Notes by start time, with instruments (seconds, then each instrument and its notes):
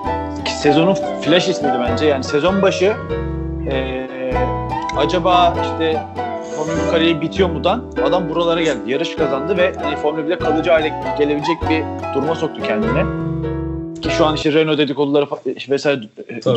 0.04 upright bass E2, steel-string acoustic guitar D4, ukulele D4 E4 G4 B4, resonator guitar played with a steel bar A5
0.09 resonator guitar played with a steel bar E5
0.39 steel-string acoustic guitar B3
0.46 resonator guitar played with a steel bar E5 G5
0.63 upright bass B1, steel-string acoustic guitar B3, ukulele D4 E4 G4, resonator guitar played with a steel bar F#5
0.69 resonator guitar played with a steel bar D5
1.01 steel-string acoustic guitar G3, resonator guitar played with a steel bar E5
1.06 resonator guitar played with a steel bar C5
1.24 steel-string acoustic guitar B3, ukulele D4 E4 G4 B4, resonator guitar played with a steel bar F#5
1.30 resonator guitar played with a steel bar D5
1.61 steel-string acoustic guitar B3, ukulele B4, resonator guitar played with a steel bar G5
1.65 ukulele D4 E4, resonator guitar played with a steel bar E5
1.85 upright bass F#2, steel-string acoustic guitar A#3, ukulele E4 F#4 A#4 C#5, resonator guitar played with a steel bar E5
1.91 resonator guitar played with a steel bar C#5
2.22 steel-string acoustic guitar E3, resonator guitar played with a steel bar C#5
2.28 resonator guitar played with a steel bar A#4
2.47 upright bass F#2, steel-string acoustic guitar F#3, ukulele E4 F#4 A#4, resonator guitar played with a steel bar D#5
2.51 resonator guitar played with a steel bar A#4, ukulele C#5
2.85 steel-string acoustic guitar E3, resonator guitar played with a steel bar A#4 C#5
3.09 upright bass C#2, ukulele E4 F#4 A#4 C#5
3.66 steel-string acoustic guitar D3, resonator guitar played with a steel bar B4
3.71 ukulele E4 F#4 A#4 C#5
4.08 ukulele E4 F#4 C#5
4.31 upright bass B1, steel-string acoustic guitar A3, ukulele E4 A4 B4, resonator guitar played with a steel bar B4
4.36 resonator guitar played with a steel bar F#5
4.69 steel-string acoustic guitar E4, resonator guitar played with a steel bar G5 B5
4.93 upright bass B1, ukulele E4 A4 B4
5.30 steel-string acoustic guitar C4, ukulele E4 F#4 B4, resonator guitar played with a steel bar F#5 A5
5.53 upright bass F#2, steel-string acoustic guitar B3, ukulele E4 A4 B4
5.57 resonator guitar played with a steel bar E5 G5
5.92 steel-string acoustic guitar A3, resonator guitar played with a steel bar D5 F#5
6.15 steel-string acoustic guitar A3, ukulele E4 F#4 A4 B4, resonator guitar played with a steel bar B4 E5
6.51 ukulele E4 F#4 B4
6.66 steel-string acoustic guitar F#3, resonator guitar played with a steel bar B4 D5
6.75 upright bass E2, steel-string acoustic guitar G3, ukulele D4 E4 G4 B4, resonator guitar played with a steel bar B4
6.80 resonator guitar played with a steel bar E5
7.36 upright bass E2, ukulele D4 E4 G4 B4
7.96 upright bass B1, ukulele D4 E4 G4 B4
8.56 ukulele D4 E4 G4 B4
8.94 ukulele D4 E4 B4
9.17 upright bass E2, steel-string acoustic guitar G#3, ukulele E4 F#4 G#4 B4
9.21 resonator guitar played with a steel bar B4 E5
9.56 steel-string acoustic guitar G#3, resonator guitar played with a steel bar C#5 E5
9.79 steel-string acoustic guitar B3, ukulele E4 F#4 G#4 B4
9.83 resonator guitar played with a steel bar B4 F#5
10.15 ukulele E4 F#4 B4
10.40 upright bass B1, steel-string acoustic guitar B3, ukulele E4 F#4 B4
10.44 resonator guitar played with a steel bar E5 G#5
10.76 upright bass B1, steel-string acoustic guitar C#4
10.82 resonator guitar played with a steel bar F#5 A5
11.01 steel-string acoustic guitar B3, ukulele F#4 G#4 B4
11.05 resonator guitar played with a steel bar E5 G#5
11.39 steel-string acoustic guitar D#4, resonator guitar played with a steel bar G#5
11.44 resonator guitar played with a steel bar B5
11.61 upright bass F#2, steel-string acoustic guitar C#4, ukulele E4 F#4 A#4 C#5
11.66 resonator guitar played with a steel bar F#5 A#5
11.99 steel-string acoustic guitar B3, resonator guitar played with a steel bar E5 G#5
12.22 steel-string acoustic guitar A#3, ukulele E4 F#4 A#4 C#5
12.26 resonator guitar played with a steel bar C#5 F#5
12.59 steel-string acoustic guitar G#3, ukulele E4 F#4 C#5, resonator guitar played with a steel bar C#5
12.63 resonator guitar played with a steel bar E5
12.82 upright bass C#2, steel-string acoustic guitar E3, ukulele E4 F#4 A#4 C#5
12.87 resonator guitar played with a steel bar A#4 C#5
13.20 upright bass C#2
13.43 ukulele E4 F#4 A#4 C#5
14.04 upright bass B1, steel-string acoustic guitar G#3, ukulele E4 G#4 B4 E5
14.08 resonator guitar played with a steel bar B4 E5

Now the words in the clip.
Sezonun flash ismiydi bence. Yani sezon başı e, acaba işte Formula 1 kariyeri bitiyor mudan adam buralara geldi. Yarış kazandı ve hani Formula 1'de kalıcı hale gelebilecek bir duruma soktu kendine. Ki şu an işte Renault dedikoduları fa- vesaire e, Tabii.